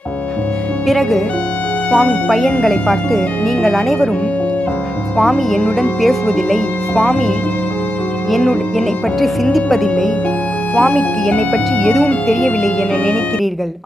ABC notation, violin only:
X:1
M:4/4
L:1/16
Q:1/4=54
K:Db
V:1 name="Violin"
d4 g4 f3 e3 d2 | c16 | d4 a4 g3 f3 e2 |]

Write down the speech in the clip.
பிறகு சுவாமி பையன்களை பார்த்து நீங்கள் அனைவரும் சுவாமி என்னுடன் பேசுவதில்லை. சுவாமி என்னுட என்னை பற்றி சிந்திப்பதில்லை. சுவாமிக்கு என்னை பற்றி எதுவும் தெரியவில்லை என நினைக்கிறீர்கள்.